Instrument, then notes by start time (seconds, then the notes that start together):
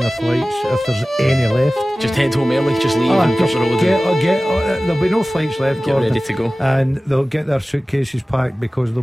violin
0.01 E5
0.21 E4
0.42 G#4
0.65 C5
0.85 E5
1.06 D5
1.29 E5
1.51 C5
1.77 G#4
1.99 A3
2.21 E4 A4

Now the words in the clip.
their flights if there's any left. Just head home early, just leave oh, and cut the road. Get, uh, get, uh, there'll be no flights left. Get Gordon, ready to go. And they'll get their suitcases packed because they'll